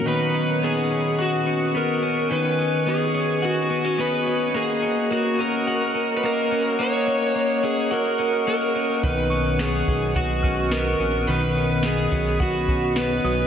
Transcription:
Already playing: A#3 C#4 F#4
0.06 D#3 B3 B4 D#5 F#5 C#6
0.34 C#4
0.62 B3 G#4
0.91 C#4
1.19 F#4
1.46 C#4
1.75 B3 A#4
2.02 C#4
2.29 D#3 B4 G#5
2.59 C#4
2.86 B3 G#4
3.14 C#4
3.42 F#4
3.70 B3
3.85 C#4
3.98 B3 B4
4.26 C#4
4.54 A#3 G#4 A#4 F#5
4.82 C#4
5.10 A#3 F#4
5.39 C#4 A#4
5.67 F#4
5.95 C#4
6.17 B4
6.23 A#3 A#4
6.51 C#4
6.79 A#3 C#5
7.07 C#4
7.35 A#3
7.63 C#4 G#4
7.91 F#4 A#4
8.19 C#4
8.47 A#3 A#4
8.75 C#4
9.03 B1 D#3 B3 B4, kick, closed hi-hat
9.30 C#4 C#6
9.59 B3 G#4, snare, closed hi-hat
9.87 B1 C#4, kick
10.15 B1 F#4, kick, closed hi-hat
10.43 C#4 F6, kick
10.72 B3 A#4, snare, closed hi-hat
11.00 A#1 C#4
11.27 B1 D#3 B4 B5, closed hi-hat
11.56 C#4
11.83 B3 G#4, snare, closed hi-hat
12.12 B1 C#4, kick
12.39 B1 F#4, kick, closed hi-hat
12.68 C#4, kick
12.96 B3 B4, snare, closed hi-hat
13.24 B1 C#4 D#6

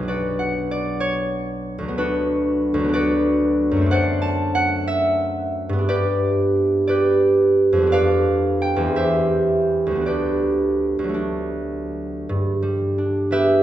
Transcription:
Already playing: B1 F#3 B3 A4 C#5 F#5
0.03 D4
0.08 F#4 B4 D5
0.39 F#5
0.71 D5
1.00 C#5
1.78 D2
1.83 F#3
1.88 B3
1.98 D4 F#4 B4
2.74 D2
2.80 F#3
2.84 B3
2.89 D4
2.93 F#4 B4 D5
3.71 F#2
3.77 A3
3.81 C4
3.86 D4
3.91 C5 D5 F#5
4.22 A5
4.55 F#5
4.88 E5
5.69 G2 B3
5.78 D4
5.89 G4 B4 D5
6.87 G4 B4 D5
7.73 F2
7.77 G3
7.82 B3
7.87 D4
7.92 B4 D5 F5
8.62 G5
8.76 E2
8.81 G3
8.86 C4
8.96 G4 C5 E5
9.86 D2
9.91 G3
9.96 B3
10.01 D4
10.06 G4 B4 D5
10.99 D2
11.04 F#3
11.09 A3
11.14 D4
12.29 G2
12.62 G3
12.98 D4
13.31 B3 G4 B4 E5

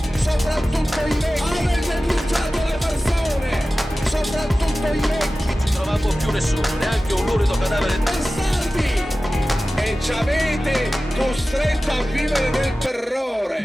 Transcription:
Already playing: D#1 A#2 D#3 D#4 G#4
0.04 closed hi-hat
0.13 closed hi-hat
0.22 D#1 A#4, kick
0.31 tambourine
0.39 closed hi-hat
0.57 cross-stick
0.75 closed hi-hat
0.85 tambourine
0.93 D1, clap
1.11 cross-stick, closed hi-hat
1.20 kick, tambourine
1.29 D#1
1.38 tambourine
1.47 closed hi-hat
1.52 cross-stick
1.57 closed hi-hat
1.64 D#1, kick
1.74 tambourine
1.83 closed hi-hat
2.10 cross-stick
2.18 clap, closed hi-hat
2.36 clap
2.54 cross-stick, closed hi-hat
2.72 D#1
2.81 kick, tambourine
2.90 closed hi-hat
2.99 closed hi-hat
3.07 D#1 G#4, kick, cross-stick
3.17 tambourine
3.25 closed hi-hat
3.53 cross-stick
3.61 closed hi-hat
3.71 tambourine
3.79 D1, clap
3.97 closed hi-hat
4.06 kick, cross-stick, tambourine
4.15 D#1
4.24 tambourine
4.32 closed hi-hat
4.42 closed hi-hat
4.50 D#1, kick, cross-stick
4.60 tambourine
4.68 closed hi-hat
5.04 cross-stick, clap, closed hi-hat
5.14 tambourine
5.22 clap
5.40 closed hi-hat
5.49 cross-stick
5.57 C#2
5.67 kick, tambourine
5.75 closed hi-hat
5.85 closed hi-hat
5.93 D#1 D#4 A#4, kick
6.03 tambourine
6.11 D#3, closed hi-hat
6.29 cross-stick
6.47 D#4, closed hi-hat
6.56 tambourine
6.65 D#4, clap
6.82 F#4, cross-stick, closed hi-hat
6.92 kick, tambourine
7.01 D#1
7.10 tambourine
7.18 G#4, closed hi-hat
7.28 cross-stick, closed hi-hat
7.36 D#1, kick
7.46 tambourine
7.54 closed hi-hat
7.72 D#4
7.81 cross-stick
7.90 clap, closed hi-hat
8.07 D#4, clap
8.25 D#3, cross-stick, closed hi-hat
8.43 D#1
8.53 kick, tambourine
8.61 D#4, closed hi-hat
8.71 closed hi-hat
8.79 D#1 D#4 F#4, kick, cross-stick
8.89 tambourine
8.97 F#4, closed hi-hat
9.24 cross-stick
9.32 G#4, closed hi-hat
9.42 tambourine
9.50 clap
9.68 closed hi-hat
9.78 kick, cross-stick
9.86 D#1 D#4, tambourine
10.04 closed hi-hat, tambourine
10.14 closed hi-hat
10.22 D#1 D#4, kick, cross-stick
10.32 tambourine
10.40 D#3, closed hi-hat
10.58 D#1
10.75 D#4, cross-stick, clap, closed hi-hat
10.85 tambourine
10.93 D#4, clap
11.11 D#4, closed hi-hat
11.21 cross-stick
11.29 A#3
11.38 kick, tambourine
11.47 D#4, closed hi-hat
11.56 closed hi-hat
11.64 D#1 D#4 A#4, kick
11.74 tambourine
11.82 D#3, closed hi-hat
12.00 cross-stick
12.18 D#4, closed hi-hat
12.28 tambourine
12.36 D1 D#4, clap
12.54 F#4, cross-stick, closed hi-hat
12.63 kick, tambourine
12.72 D#1
12.81 tambourine

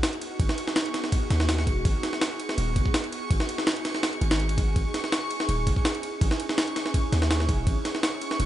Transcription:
Already playing: B3 D#4 F#4 G#4 C#6
0.03 snare, ride
0.13 ride
0.21 ride
0.40 G#1, kick, ride
0.49 snare
0.58 ride
0.68 snare
0.76 snare, ride
0.86 ride
0.94 snare, ride
1.04 snare
1.12 kick, ride
1.30 D#2, snare, ride
1.40 snare
1.49 snare, ride
1.58 snare
1.67 D#1, kick, ride
1.85 G#1, kick, ride
2.03 snare, ride
2.13 snare
2.21 snare, ride
2.40 ride
2.49 snare
2.58 D#1, ride
2.76 G#1, kick, ride
2.86 kick
2.94 snare, ride
3.04 ride
3.12 ride
3.31 G#1, kick, ride
3.40 snare
3.49 ride
3.58 snare
3.67 snare, ride
3.76 ride
3.85 snare, ride
3.95 snare
4.03 snare, ride
4.13 ride
4.21 G#1, ride
4.31 snare, ride
4.40 ride
4.49 ride
4.58 kick, ride
4.76 G#1 C#4 E4, kick, ride
4.94 snare, ride
5.04 snare
5.12 snare, ride
5.30 ride
5.40 snare
5.49 D#1, ride
5.67 G#1, kick, ride
5.76 kick
5.85 snare, ride
5.95 ride
6.03 ride
6.21 G#1, kick, ride
6.31 snare
6.40 ride
6.49 snare
6.58 snare, ride
6.68 ride
6.76 snare, ride
6.86 snare
6.94 kick, ride
7.12 D#2, snare, ride
7.22 snare
7.31 snare, ride
7.40 snare
7.49 D#1, kick, ride
7.67 G#1, kick, ride
7.85 snare, ride
7.95 snare
8.03 snare, ride
8.21 ride
8.31 snare
8.40 D#1, ride

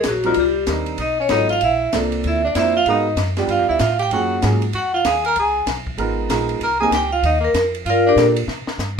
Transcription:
0.03 A#1 F#3, snare, hi-hat pedal, ride
0.08 F#4
0.23 F3 G3 C4 D4 D#4 F4 A#4, ride
0.34 C2 G3, ride
0.40 G4
0.67 D#2 G3 C4 D4 D#4 A#4, snare, hi-hat pedal, ride
0.86 ride
0.98 B1 D#4, ride
1.02 D#5
1.20 C#4 C#5
1.29 G#1 F#3 B3 D#4 F4 A4, snare, hi-hat pedal, ride
1.34 D#5
1.49 F4 F5, ride
1.61 A#1 E4 E5, ride
1.93 C2 A#3 C4 D4 F4 A4, snare, hi-hat pedal, ride
2.12 ride
2.24 D2 E4 E5, ride
2.44 D4 D5
2.55 F2 A#3 C4 D4 E4 F4 C5, snare, hi-hat pedal, ride
2.59 E5
2.77 F4 F5
2.86 G#2 G#3 B3 D#4 F#4 A#4, ride
2.90 D#5
3.16 F#2, snare, hi-hat pedal, ride
3.37 G3 B3 D4 F4 G4, snare, ride
3.48 G2 F4, ride
3.52 F5
3.59 F2
3.69 D2 E4 E5
3.79 A2 F4 F5, snare, hi-hat pedal, ride
3.99 G4 G5, ride
4.11 F#2 F#3 A#3 C#4 F4 F#4 G#4, ride
4.16 F#5
4.42 G#2 F#3 A#3 C#4 F4 G#4, snare, hi-hat pedal, ride
4.62 ride
4.73 F2 F#4, ride
4.78 F#5
4.94 F4 F5
5.05 D#2 G#4 G#5, snare, hi-hat pedal, ride
5.25 A#4 A#5, ride
5.36 C#2 G#4, ride
5.40 G#5
5.66 B1, snare, hi-hat pedal, ride
5.87 kick
5.97 G#1 G#3 B3 D#4 F4 A#4, ride
6.29 A#1 G#3 B3 D#4 F4 A#4, snare, hi-hat pedal, ride
6.49 ride
6.60 C2 A#4 A#5, ride
6.80 A#3 C4 D#4 G4 G#4 A#4 G#5
6.91 C#2 G4, snare, hi-hat pedal, ride
6.96 G5
7.13 F4 F5
7.23 D#2 D#4 D#5, ride
7.40 A#3 A#4
7.54 F2, snare, hi-hat pedal, ride
7.74 ride
7.85 G2 F4, ride
7.90 F4 A#4 D5 F5
8.07 D4 G4 A#4 D5
8.16 A#2 A#3 D4 F4 G4 A4, snare, hi-hat pedal, ride
8.36 ride
8.48 C3, snare
8.67 muted upright bass stroke, snare
8.78 G2, snare, hi-hat pedal

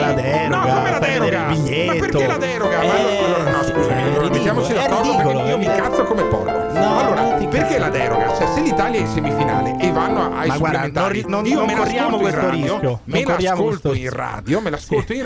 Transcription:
0.07 G2 E5
0.26 E3 A#3 A#4
0.33 A5
0.44 E3 A#3 A#4
0.62 E3 A#3 A#4 G5
0.77 F5
0.82 E3 A#3 A#4
0.91 E5
1.02 E3 A#3 A#4
1.20 A2 D5
1.40 F3 D4 A4
1.60 F3 D4 A4
1.78 A2
1.99 E3 C#4 A4
2.18 E3 C#4 A4
2.37 F3
2.64 A3 F4 D5
2.78 A4 F5
2.92 G3 G4 E5
3.19 F3 F4 D5
3.47 E3 E4 C#5
3.75 G3 D4 B4
3.89 B3 G4
4.03 F3 D4 A4
4.30 E3 F4 D5
4.58 F3
4.85 A4 F5
4.99 C5 A5
5.13 A#4 G5
5.39 A4 F5
5.66 G3 G4 E5
5.80 E4 C5
5.93 F4 D5
6.21 A3 F4 C5
6.48 A4 F5
6.76 D3 G4 E5
6.90 F4 D5
7.03 G4 E5
7.18 A#4 G5
7.31 D3 A4 F#5
7.58 G4 E5
7.87 G3
8.00 A4 F5
8.14 A#4 G5
8.28 D5 A#5
8.42 E3 C5 A5
8.70 A#4 G5
8.98 A2
9.24 D3 A4 F5
9.38 C5 A5
9.52 C3 C5 G5
9.80 G3 G4 E5
9.95 A#4 G5
10.09 F3 A3 C4 A4 F5
11.24 F3
11.38 A4
11.51 C4 F5
11.66 A4 A5
11.79 F3 G5
11.94 C4
12.07 F4 F5
12.22 A4
12.35 C4 E5
12.49 G4
12.63 C4 D5
12.78 G4

